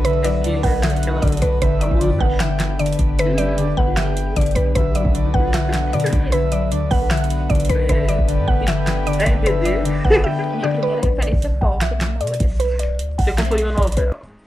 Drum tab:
HH |x-----------x-----------x-----------o-----------x---x---x---x-----------x--x--x--x--x-----------|x-----------x-----------x-----------------------x-----------x-----------x---x---x---x-----------|x-----------x-----------x-----------------------x-----------x-----------x--x--x--x--x-----------|x-----------x-----------x-----------------------x-----------x-----------x---x---x---x-----------|
CP |------------------------------------------------x-----------------------------------------------|------------------------------------------------x-----------x-----------------------------------|------------------------------------------------x-----------------------------------------------|------------------------------------------------x-----------x-----------------------------------|
SD |------------------------------------------------o-----------------------------------------------|------------------------------------------------o-----------o-----------------------------------|------------------------------------------------o-----------------------------------------------|------------------------------------------------o-----------o-----------------------------------|
BD |------------------------------------o-----------------------------------o-----------------------|o-----------------o-----------------o-----------------------------------------------o-----------|------------------------------------o-----------------------------------o-----------------------|o-----------------o-----------------o-----------------------------------------------o-----------|

HH |x-----------x-----------x-----------o-----------x---x---x---x-----------x--x--x--x--x-----------|x-----------x-----------x-----------------------x-----------x-----------x---x---x---x-----------|x-----------x-----------x-----------------------------------------------------------------------|x-----------x-----------x-----------------------x-----------x-----------x---x---x---x-----------|
CP |------------------------------------------------x-----------------------------------------------|------------------------------------------------x-----------x-----------------------------------|------------------------------------------------------------------------------------------------|------------------------------------------------x-----------x-----------------------------------|
SD |------------------------------------------------o-----------------------------------------------|------------------------------------------------o-----------o-----------------------------------|------------------------------------------------------------------------------------------------|------------------------------------------------o-----------o-----------------------------------|
BD |------------------------------------o-----------------------------------o-----------------------|o-----------------o-----------------o-----------------------------------------------o-----------|------------------------------------o-----------------------------------------------------------|o-----------------o-----------------o-----------------------------------------------o-----------|

HH |x-----------x-----------x-----------o-----------x---x---x---x-----------x--x--x--x--x-----------|
CP |------------------------------------------------x-----------------------------------------------|
SD |------------------------------------------------o-----------------------------------------------|
BD |------------------------------------o-----------------------------------o-----------------------|